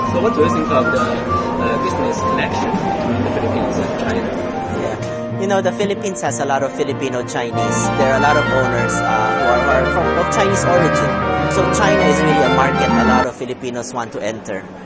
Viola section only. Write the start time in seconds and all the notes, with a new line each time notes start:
0.07 A#3
0.37 A#3
0.68 A#3
0.98 A#3
1.29 A3
1.59 A3
1.89 A3
2.19 A3
2.50 A#3
2.80 A#3
3.12 A#3
3.42 A#3
3.73 A#3
4.05 A#3
4.36 C4
4.67 C4
4.99 A#3
5.31 A#3
5.63 A#3
5.95 A3
6.27 A#3
6.59 C4
6.90 D4
7.22 C4
7.54 D3 F4
8.16 F3 D4
8.78 F3 D4
9.39 F4
10.01 G3 D#4
11.23 D#4
11.83 F#3 C4
12.44 F3 C4
13.05 F3 C4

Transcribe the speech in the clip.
So what do you think of the uh, business connection between the Philippines and China? Yeah. You know, the Philippines has a lot of Filipino Chinese. There are a lot of owners uh, who, are, who are from of Chinese origin. So China is really a market a lot of Filipinos want to enter.